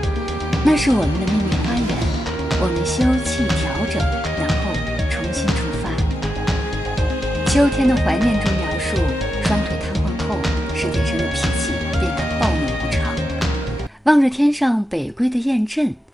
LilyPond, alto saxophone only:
\new Staff \with { instrumentName = "Alto saxophone" } { \time 4/4 \key ees \mixolydian \tempo 4 = 121 g'2. r4 | r8 bes'4. des''8 des''4. | f''8 ees''4. des''8 c''8 bes'8. r16 | r8 aes'4. c''8 c''4. |
ees''8 ees''4. c''8 des''8 ees''8. r16 | r8 bes'4. des''8 des''4. | f''8 ees''4. des''8 c''8 bes'8. r16 | }